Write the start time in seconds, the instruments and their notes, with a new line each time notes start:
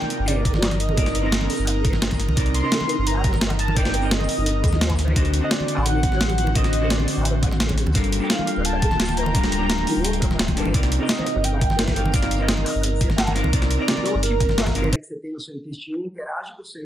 Already playing: hollow-body jazz guitar C3 C4 D#4 A#4 D5, analog synth pad D#4 A#4, soft synth lead G5
0.02 high conga
0.10 closed hi-hat
0.19 sub bass G1
0.27 soft synth lead D5, closed hi-hat
0.45 kick, closed hi-hat
0.54 snare, high conga
0.63 snare, closed hi-hat
0.71 snare, closed hi-hat, high conga
0.80 soft synth lead D#5, closed hi-hat
0.89 high conga
0.96 hollow-body jazz guitar C3 C4 D#4 A#4 D5, kick, closed hi-hat
1.06 snare, closed hi-hat
1.15 closed hi-hat
1.21 hollow-body jazz guitar C3 C4 D#4 A#4
1.26 hollow-body jazz guitar D#5
1.32 snare, closed hi-hat
1.41 high conga
1.50 open hi-hat
1.59 sub bass G1
1.67 closed hi-hat
1.85 kick, closed hi-hat
1.93 snare, high conga
2.02 snare, closed hi-hat
2.11 kick, closed hi-hat, high conga
2.20 snare, closed hi-hat
2.28 sub bass C2, high conga
2.36 sub bass C2, hollow-body jazz guitar C3 C4 D#4 A#4 D5, kick, closed hi-hat
2.46 closed hi-hat
2.54 soft synth lead C6, closed hi-hat
2.61 hollow-body jazz guitar C3 C4 D#4 A#4
2.66 hollow-body jazz guitar D#5
2.72 snare, closed hi-hat
2.81 high conga
2.89 closed hi-hat
2.98 sub bass G1
3.07 soft synth lead A#5, closed hi-hat
3.24 kick, closed hi-hat
3.33 snare, high conga
3.41 snare, closed hi-hat
3.50 snare, closed hi-hat, high conga
3.59 soft synth lead A5, closed hi-hat
3.68 high conga
3.75 hollow-body jazz guitar C3 C4 D#4 A#4 D5, soft synth lead G5, kick, closed hi-hat
3.85 snare, closed hi-hat
3.94 closed hi-hat
4.01 hollow-body jazz guitar C3 C4 D#4 A#4
4.05 hollow-body jazz guitar D#5
4.11 soft synth lead D#5, snare, closed hi-hat
4.21 high conga
4.29 open hi-hat
4.38 sub bass G1
4.46 closed hi-hat
4.64 sub bass D#2, kick, closed hi-hat
4.73 snare, high conga
4.81 snare, closed hi-hat
4.90 kick, closed hi-hat, high conga
4.98 sub bass D2, analog synth pad C4 F#4, snare, closed hi-hat
5.08 high conga
5.15 sub bass D2, hollow-body jazz guitar D3 D4 F#4 C5 D#5, kick, closed hi-hat
5.25 closed hi-hat
5.34 closed hi-hat
5.40 hollow-body jazz guitar D3 D4 F#4 C5, soft synth lead D#5
5.45 hollow-body jazz guitar F#5
5.51 soft synth lead D5, snare, closed hi-hat
5.60 high conga
5.68 closed hi-hat
5.77 sub bass A1
5.86 soft synth lead F#5, closed hi-hat
6.03 kick, closed hi-hat
6.12 snare, high conga
6.21 snare, closed hi-hat
6.30 snare, closed hi-hat, high conga
6.38 closed hi-hat
6.47 high conga
6.55 hollow-body jazz guitar D3 D4 F#4 C5 D#5, soft synth lead D#5, kick, closed hi-hat
6.64 snare, closed hi-hat
6.73 closed hi-hat
6.80 hollow-body jazz guitar D3 D4 F#4 C5
6.84 hollow-body jazz guitar F#5
6.90 soft synth lead D5, snare, closed hi-hat
7.00 high conga
7.08 open hi-hat
7.17 sub bass A1
7.25 closed hi-hat
7.43 kick, closed hi-hat
7.51 snare, high conga
7.60 snare, closed hi-hat
7.69 kick, closed hi-hat, high conga
7.78 snare, closed hi-hat
7.86 sub bass D2, high conga
7.94 sub bass G1, hollow-body jazz guitar G3 D4 A4 A#4 F5, analog synth pad A#3 F4 G5, kick, closed hi-hat
8.04 closed hi-hat
8.12 closed hi-hat
8.19 hollow-body jazz guitar G3 D4 A4 A#4
8.24 hollow-body jazz guitar G5
8.30 soft synth lead F5, snare, closed hi-hat
8.39 high conga
8.47 closed hi-hat
8.56 sub bass D1
8.65 soft synth lead A5, closed hi-hat
8.82 kick, closed hi-hat
8.91 snare, high conga
9.00 snare, closed hi-hat
9.09 snare, closed hi-hat, high conga
9.17 soft synth lead A#5, closed hi-hat
9.26 high conga
9.34 hollow-body jazz guitar G3 D4 A4 A#4 F5, kick, closed hi-hat
9.44 snare, closed hi-hat
9.52 closed hi-hat
9.59 hollow-body jazz guitar G3 D4 G4 A#4
9.63 hollow-body jazz guitar G5
9.70 snare, closed hi-hat
9.78 high conga
9.87 snare, open hi-hat
9.96 sub bass D1
10.04 closed hi-hat
10.13 closed hi-hat
10.22 kick, closed hi-hat
10.31 snare, high conga
10.39 snare, closed hi-hat
10.48 kick, closed hi-hat, high conga
10.56 hollow-body jazz guitar G3 D4 A4 A#4 A5, snare, closed hi-hat
10.65 sub bass G1, high conga
10.73 sub bass C2, hollow-body jazz guitar C3 C4 D#4 A#4 D5, analog synth pad A#4, kick, closed hi-hat
10.83 snare, closed hi-hat
10.92 closed hi-hat
10.98 hollow-body jazz guitar C3 C4 D#4 A#4
11.03 hollow-body jazz guitar D#5
11.09 soft synth lead D#5, snare, closed hi-hat
11.19 high conga
11.27 snare, closed hi-hat
11.35 sub bass G1
11.44 soft synth lead G5, closed hi-hat
11.61 kick, closed hi-hat
11.70 snare, high conga
11.79 snare, closed hi-hat
11.88 kick, snare, closed hi-hat, high conga
11.95 hollow-body jazz guitar C3 C4 D#4 A#4 F5, closed hi-hat
12.05 high conga
12.13 hollow-body jazz guitar C3 C4 D#4 A#4 D5, soft synth lead F5, kick, closed hi-hat
12.23 snare, closed hi-hat
12.31 closed hi-hat
12.38 hollow-body jazz guitar C3 C4 D#4 A#4
12.42 hollow-body jazz guitar D#5
12.49 soft synth lead D#5, snare, closed hi-hat
12.57 high conga
12.66 open hi-hat
12.75 sub bass G1
12.83 closed hi-hat
13.01 kick, closed hi-hat
13.10 snare, high conga
13.18 snare, closed hi-hat
13.27 closed hi-hat, high conga
13.35 hollow-body jazz guitar C3 C4 D#4 A#4 F5, snare, closed hi-hat
13.44 sub bass C2, high conga
13.52 sub bass C2, hollow-body jazz guitar C3 C4 D#4 A#4 D5, kick, closed hi-hat
13.62 snare, closed hi-hat
13.71 closed hi-hat
13.77 hollow-body jazz guitar C3 C4 D#4 A#4
13.82 hollow-body jazz guitar D5
13.88 soft synth lead D5, snare, closed hi-hat
13.97 high conga
14.06 snare, closed hi-hat
14.14 sub bass G1
14.23 soft synth lead A#4, closed hi-hat
14.40 kick, closed hi-hat
14.49 snare, high conga
14.58 snare, closed hi-hat
14.66 kick, snare, closed hi-hat, high conga
14.74 hollow-body jazz guitar C3 C4 D#4 A#4 F5, closed hi-hat
14.84 high conga
14.92 hollow-body jazz guitar C3 C4, closed hi-hat